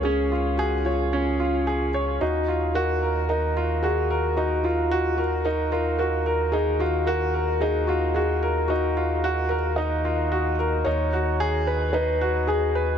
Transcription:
X:1
M:4/4
L:1/8
Q:1/4=111
K:Ebm
V:1 name="Felt piano"
A2 G F4 z | G2 B2 B2 A2 | G F2 G B B B2 | A G B2 A G A2 |
G3 B e3 z | d4 c2 A2 |]
V:2 name="Grand piano"
D F A d D F A d | E F G B E F G B | E F G B E F G B | E F G B E F G B |
E F G B E F G B | E G A c E G A c |]
V:3 name="Analog synth bass" clef=bass
D,,8 | E,,8- | E,,8- | E,,8- |
E,,8 | E,,8 |]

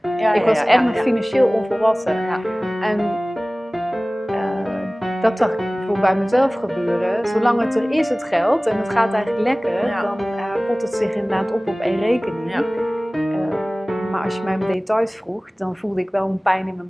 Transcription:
X:1
M:4/4
L:1/8
Q:1/4=163
K:Gm
V:1 name="Grand piano"
[F,Ff]2 [B,Bd]2 [F,Ff] [A,Ac]2 [G,Gg]- | [G,Gg] [B,Be]2 [^F,^F^f]2 [A,Ac] [F,Ff]2 | [F,Ff]2 [B,Bd]2 [F,Ff] [A,Ac]2 [G,Gg]- | [G,Gg] [B,Be]2 [^F,^F^f]2 [A,Ac] [F,Ff]2 |
[G,Gg]2 [B,Bd]2 [B,Bd] [B,Bd]2 [_A,_A_a]- | [_A,_A_a] [Cce]2 [Ddf]2 [Ddf]2 [G,Gg] | [G,Gg]2 [B,Bd]2 [B,Bd] [B,Bd]2 [G,Gg]- | [G,Gg] [B,Bc]2 [A,Ac]2 [A,Ac]2 [F,Ff] |
[F,Ff]2 [B,AB]2 [A,AB] [B,AB]2 [E,Ee]- | [E,Ee] [G,GA]2 [^F,^FA]2 [F,FA]2 [G,Gg] |]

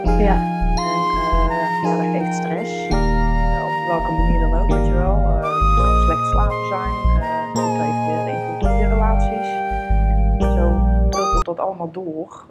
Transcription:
X:1
M:4/4
L:1/16
Q:"Swing 16ths" 1/4=84
K:Fdor
V:1 name="Flute"
a4 c'4 b2 a2 g2 f2 | b12 z2 e'2- | e'4 c'4 b2 a4 g2 | f2 g8 z4 e'2 |]
V:2 name="Synth bell"
z4 f12 | f12- f z3 | z8 z2 b6- | b2 z12 g b |]
V:3 name="FM electric piano"
[F,EFAf]6 z4 [F,EFAB]4 z2 | [E,B,Gdf]6 z4 [E,B,Gdf]4 z2 | [B,,B,Acde]6 z4 [B,,B,Ace]4 z2 | [G,GABdf]6 z4 [G,GBdg]4 z2 |]
V:4 name="Sub bass" clef=bass
F,,,2 z E,,, z2 F,,, F,,, z8 | E,,,4 z2 F,,, F,,,3 G,,,2 G,,,2 z A,,, | B,,,2 z A,,, z2 B,,, B,,, z8 | G,,,4 z2 A,,, A,,,3 B,,,2 B,,,2 z E,,, |]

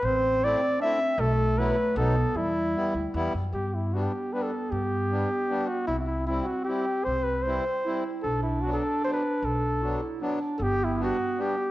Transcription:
X:1
M:3/4
L:1/16
Q:1/4=153
K:Em
V:1 name="Flugelhorn"
c4 d4 e4 | A4 B4 A4 | E8 z4 | [K:G] G2 E2 F G3 B A3 |
G8- G2 F2 | E2 E2 E2 F2 G4 | c2 B2 c6 z2 | A2 E2 F A3 c B3 |
A6- A z4 z/2 A/2 | G2 E2 F4 G4 |]
V:2 name="Clarinet"
C8 D2 C2 | A,8 B,4 | G,8 z4 | [K:G] B,12- |
B,12 | C12 | C6 z2 E4 | D12- |
D4 F2 E2 D4 | B,12 |]
V:3 name="Accordion"
z4 [A,CE]2 z2 [A,CE]2 z2 | z4 [F,B,E]2 z2 [F,B,^D]2 z2 | z4 [G,B,E]2 z2 [G,B,E]2 z2 | [K:G] z4 [G,B,D]2 z2 [G,B,D]2 z2 |
z4 [G,B,D]2 z2 [G,B,D]2 z2 | z4 [G,CE]2 z2 [G,CE]2 z2 | z4 [G,CE]2 z2 [G,CE]2 z2 | z4 [F,B,D]2 z2 [F,B,D]2 z2 |
z4 [F,B,D]2 z2 [F,B,D]2 z2 | z4 [G,B,D]2 z2 [G,B,D]2 z2 |]
V:4 name="Upright bass" clef=bass
A,,,8 z4 | B,,,8 B,,,4 | E,,6 D,,2 E,,2 F,,2 | [K:G] G,,8 z4 |
G,,8 z4 | C,,8 z4 | C,,8 z4 | B,,,8 z4 |
B,,,8 z4 | G,,,8 z4 |]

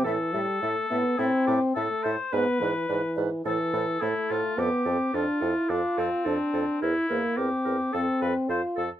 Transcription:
X:1
M:4/4
L:1/8
Q:1/4=107
K:Am
V:1 name="Flute"
e e e e e e e e | d d d d c c c c | c c c c c c c c | c c c c f f f f |]
V:2 name="Clarinet"
A A A A A A A A | B B B B A A A A | A A A A A A A A | _B B B B A A A A |]
V:3 name="Oboe"
A4 E G A c | B3 z A2 E F | G2 F2 D C3 | E2 G2 A B c A |]
V:4 name="French horn"
E, G, A, B, C2 A, z | B, E, E,2 E,2 A,2 | B, C D E F2 D2 | E _B, C2 C2 F z |]
V:5 name="Bassoon" clef=bass
A,, A,, A,, A,, A,, A,, A,, A,, | ^G,, G,, G,, G,, A,, A,, A,, A,, | F,, F,, F,, F,, F,, F,, F,, F,, | E,, E,, E,, E,, F,, F,, F,, F,, |]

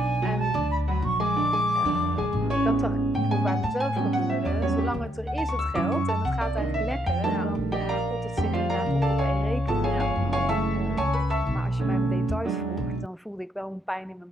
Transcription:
X:1
M:4/4
L:1/8
Q:1/4=184
K:A
V:1 name="Flute"
g2 a2 b b c' d'- | d'6 z2 | z8 | z8 |
z8 | z8 | z8 | z8 |
z8 | z8 |]
V:2 name="Grand piano"
[Ddd'] [F,Ff]2 [Ddd']2 [F,Ff]2 [G,Gg] | [D,Dd] [_A,_A_a]2 [D,Dd]2 [A,Aa]2 [Ccc'] | z3 =g ^g f a g | =g f e d c =G z2 |
(3f a c' e' d' c' a f d | _e =e =f =g a z2 [=Gd_eg] | [_Bd=f_b]3 [=G=g] [=F=cdf] [Bdfb]2 [Adfa] | [c^egc']3 [Aa] [Gceg] [cegc']2 [cegc'] |
[eac'e']3 [cgac'] [Bb] [eac'e']2 z | z8 |]
V:3 name="Grand piano"
z8 | z8 | [G,B,C]4 [G,B,C] z3 | [F,=G,B,C]4 [F,G,B,C] z3 |
z3 [E,F,C] z4 | [_E,_B,D] z3 [E,=G,A,D]3 z | z3 [D,A,=C] z4 | z3 [^E,G,B,]4- [E,G,B,] |
[E,G,A,]3 z4 z | [D,A,C]3 z [F,G,D]3 z |]
V:4 name="Upright bass" clef=bass
B,,,3 D,,3 _B,,,2- | _B,,,3 =F,,2 B,,, A,,,2- | A,,,3 A,,3 A,,2- | A,,3 E,,3 D,,2- |
D,,3 F,,3 =C,,2- | =C,,3 =F,,3 _B,,,2- | _B,,,3 =F,,3 C,,2- | C,,3 G,,,3 F,,,2- |
F,,,3 C,,3 B,,,2- | B,,,3 E,,3 B,,,2 |]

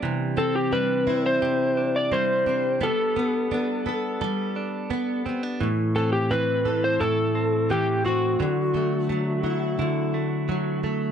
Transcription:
X:1
M:4/4
L:1/16
Q:1/4=86
K:G
V:1 name="Electric slide guitar"
z2 A G B3 c4 d c4 | A12- A2 z2 | z2 A G B3 c A4 G2 F2- | F12- F2 z2 |]
V:2 name="Clean electric guitar"
E,2 C2 D2 C2 G2 D2 C2 D2 | B,2 B,2 D2 B,2 A2 D2 B,2 C D | E,2 E,2 C2 E,2 E2 C2 E,2 C2 | F,2 F,2 A,2 F,2 E2 A,2 F,2 A,2 |]
V:3 name="Steel-string acoustic guitar" clef=bass
C,2 C2 G,2 E2 C,4 G,2 C2 | G,2 B,2 B,2 A2 G,4 B,2 B,2 | A,,2 C2 E,2 A2 A,,4 E,2 C2 | D,2 A,2 F,2 E2 D,4 F,2 A,2 |]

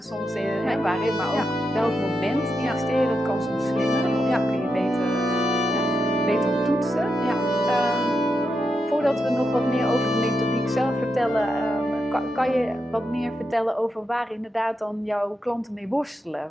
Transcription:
X:1
M:4/4
L:1/16
Q:1/4=54
K:Am
V:1 name="Trumpet section"
c2 B4 A2 d2 c3 d e2 | d6 c2 B6 ^G2 | e2 d4 c2 f2 d4 B2 |]
V:2 name="Euphonium"
E4 D4 C4 E4 | D2 F2 E3 z D4 D2 E2 | E8 D4 B,3 z |]
V:3 name="Flugelhorn"
z8 A,4 C4 | B,4 D4 E2 D2 E2 D2 | C4 F2 E2 D4 B,2 D2 |]
V:4 name="Trombone"
A,4 B,4 A,4 A,4 | B,4 ^G,2 A,2 B,2 G,2 G,4 | A,8 A,4 ^G,2 G,2 |]
V:5 name="Tuba" clef=bass
A,,,12 C,,4 | B,,,12- B,,,3 z | C,,8 D,,4 E,,4 |]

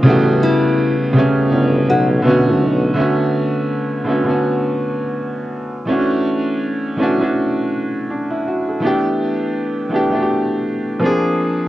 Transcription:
X:1
M:4/4
L:1/16
Q:"Swing 16ths" 1/4=82
K:Bm
V:1 name="Nylon-string guitar"
z2 E3 z4 z F z4 z | z16 | z16 | z16 |]
V:2 name="Upright piano"
z16 | z16 | z12 D E F A- | A z12 z3 |]
V:3 name="Upright piano"
[C,G,A,B,F]4- [C,G,A,B,F] z [C,G,A,B,C]6 [D,A,B,CF]4 | [D,A,B,CF]4- [D,A,B,CF] z [D,A,B,CF] [D,A,B,CF]6- [D,A,B,CF] z2 | [E,A,CDF]4- [E,A,CDF] z [E,A,CDF] [E,A,CDF]6 z3 | [E,A,B,DG]4- [E,A,B,DG] z [E,A,B,DG] [E,A,B,DFG]4- [E,A,B,DFG] [^E,^A,^B,D^G]4 |]
V:4 name="Tuba" clef=bass
A,,,2 z6 G,,,2 B,,,2 B,,2 B,,,2 | z16 | z16 | z16 |]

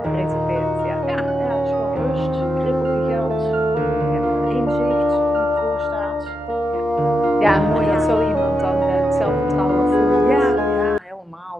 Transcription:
X:1
M:4/4
L:1/16
Q:1/4=66
K:Ebm
V:1 name="Harp"
[E,,,E,,Be] B,, G B e g b e' E,, E, F =A f A =a f' | =D,, =D, F B f B b f' b f' b f B F D, F | [E,,,E,,] B,, G B e g b e' =D,, =D, F A a f a a' |]
V:2 name="Bassoon"
E4 D4 =C6 =A,2 | B,4 =D6 z2 B,4 | E4 D4 =B,6 A,2 |]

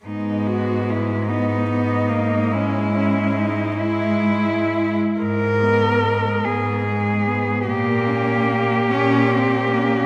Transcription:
X:1
M:12/8
L:1/16
Q:3/8=48
K:G#m
V:1 name="Cello"
D2 F2 E2 D6 C2 C2 D2 E4- E z | A6 G6 =G12 |]
V:2 name="Cello"
B,6 D6 E6 E4- E z | G,2 B,2 G,2 B,2 G,2 B,2 _B,2 _D2 B,2 D2 B,2 D2 |]
V:3 name="Cello"
G,6 B,2 B,2 A,2 G,6 G,4- G, z | z12 _B,6 _D2 ^B,2 _B,2 |]
V:4 name="Cello" clef=bass
G,,16- G,,6- G,, z | G,,6 G,,6 _B,,6 B,,6 |]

